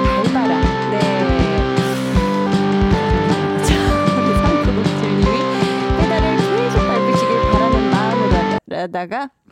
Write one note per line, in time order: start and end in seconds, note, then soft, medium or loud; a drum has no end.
0.00 0.23 C3 medium
0.00 0.22 C5 medium
0.05 0.28 C4 medium
0.05 kick medium
0.05 ride medium
0.10 0.26 G3 medium
0.24 0.61 C3 loud
0.24 0.64 G3 medium
0.24 snare loud
0.24 ride loud
0.24 tambourine loud
0.29 0.65 C4 loud
0.45 1.23 A4 medium
0.45 ride medium
0.63 1.00 C3 loud
0.63 1.03 G3 medium
0.63 1.04 C4 loud
0.63 kick loud
0.63 snare loud
0.63 ride loud
0.82 ride medium
1.00 1.38 C3 medium
1.00 1.24 G3 medium
1.00 snare loud
1.00 ride loud
1.00 tambourine loud
1.05 1.18 C4 loud
1.19 1.42 C4 medium
1.19 1.93 G4 medium
1.19 ride medium
1.25 1.41 G3 medium
1.29 kick medium
1.39 1.75 C3 medium
1.39 1.61 G3 medium
1.39 kick loud
1.39 snare loud
1.39 ride loud
1.44 1.56 C4 medium
1.57 1.79 G3 medium
1.57 1.79 C4 medium
1.57 kick medium
1.57 ride medium
1.77 2.14 C3 loud
1.77 2.17 G3 loud
1.77 snare loud
1.77 ride loud
1.77 tambourine loud
1.81 2.16 C4 loud
1.96 ride medium
2.13 2.52 G2 medium
2.13 2.54 D3 loud
2.13 kick loud
2.13 snare loud
2.13 ride loud
2.17 2.57 G3 loud
2.17 2.46 B4 loud
2.34 ride medium
2.46 2.72 G4 medium
2.52 2.90 G2 medium
2.52 2.74 D3 medium
2.52 snare loud
2.52 ride loud
2.52 tambourine loud
2.57 2.71 G3 medium
2.71 2.95 G3 medium
2.71 2.93 G4 medium
2.71 ride medium
2.75 2.93 D3 medium
2.82 kick medium
2.91 3.25 G2 medium
2.91 3.12 D3 medium
2.91 3.32 A4 medium
2.91 kick loud
2.91 snare loud
2.91 ride loud
2.95 3.09 G3 medium
3.10 3.28 D3 medium
3.10 3.31 G3 medium
3.10 kick medium
3.10 ride medium
3.26 3.64 G2 medium
3.26 3.67 D3 loud
3.26 snare loud
3.26 ride loud
3.31 3.69 G3 loud
3.31 3.66 G4 medium
3.31 tambourine loud
3.50 ride medium
3.63 4.03 G2 medium
3.63 3.69 A4 medium
3.68 4.05 D3 medium
3.68 4.08 G3 medium
3.68 3.90 G4 loud
3.68 kick loud
3.68 snare loud
3.68 ride loud
3.87 4.62 D5 loud
3.87 kick medium
3.87 ride medium
4.04 4.43 G2 medium
4.04 4.27 D3 medium
4.04 snare loud
4.04 ride loud
4.04 tambourine loud
4.09 4.24 G3 medium
4.24 4.47 G3 medium
4.24 ride medium
4.29 4.44 D3 medium
4.36 kick medium
4.44 4.82 G2 medium
4.44 4.66 D3 medium
4.44 4.63 G3 medium
4.44 kick loud
4.44 snare loud
4.44 ride loud
4.63 4.86 G3 medium
4.63 kick medium
4.63 ride medium
4.67 4.83 D3 medium
4.83 5.21 G2 medium
4.83 5.22 D3 medium
4.83 5.25 G3 medium
4.83 snare loud
4.83 ride loud
4.83 tambourine medium
5.03 ride medium
5.22 5.59 C3 medium
5.22 5.63 G3 medium
5.22 5.54 C5 loud
5.22 kick loud
5.22 snare loud
5.22 crash loud
5.27 5.63 C4 loud
5.41 ride medium
5.54 5.80 G4 loud
5.59 5.98 C3 medium
5.59 5.83 G3 medium
5.59 snare loud
5.59 ride loud
5.59 tambourine medium
5.64 5.79 C4 medium
5.79 6.02 C4 medium
5.79 6.01 G4 medium
5.79 ride medium
5.83 6.00 G3 medium
5.90 kick medium
5.99 6.38 C3 medium
5.99 6.22 G3 medium
5.99 6.41 A4 medium
5.99 kick loud
5.99 snare loud
5.99 ride loud
6.03 6.17 C4 medium
6.18 6.41 G3 medium
6.18 6.43 C4 medium
6.18 kick medium
6.18 ride medium
6.38 6.76 C3 medium
6.38 6.78 G4 medium
6.38 snare loud
6.38 ride loud
6.38 tambourine medium
6.42 6.79 G3 loud
6.42 6.80 C4 medium
6.57 ride medium
6.76 7.13 C3 medium
6.76 7.16 G3 medium
6.76 6.97 D5 loud
6.76 kick loud
6.76 snare loud
6.76 ride loud
6.81 7.17 C4 medium
6.95 7.76 C5 loud
6.95 ride medium
7.13 7.52 C3 medium
7.13 7.37 G3 medium
7.13 snare loud
7.13 ride loud
7.13 tambourine loud
7.18 7.32 C4 medium
7.32 7.57 C4 medium
7.32 ride medium
7.38 7.54 G3 medium
7.43 kick medium
7.52 7.91 C3 medium
7.52 7.77 G3 medium
7.52 kick loud
7.52 snare loud
7.52 ride loud
7.58 7.72 C4 medium
7.72 7.95 C4 medium
7.72 8.09 G4 loud
7.72 kick medium
7.72 ride medium
7.78 7.93 G3 medium
7.92 8.30 C3 medium
7.92 8.31 G3 medium
7.92 snare loud
7.92 ride loud
7.92 tambourine medium
7.96 8.32 C4 loud
8.11 8.30 B4 loud
8.11 ride medium
8.30 8.59 G2 medium
8.30 8.59 D3 loud
8.30 8.59 A4 loud
8.30 kick loud
8.30 snare loud
8.30 ride loud
8.34 8.59 G3 loud
8.51 ride medium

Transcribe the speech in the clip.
밟아라. 네. 그렇네요. 자, 우리 3907님이 페달을 계속 밟으시길 바라는 마음으로 하다가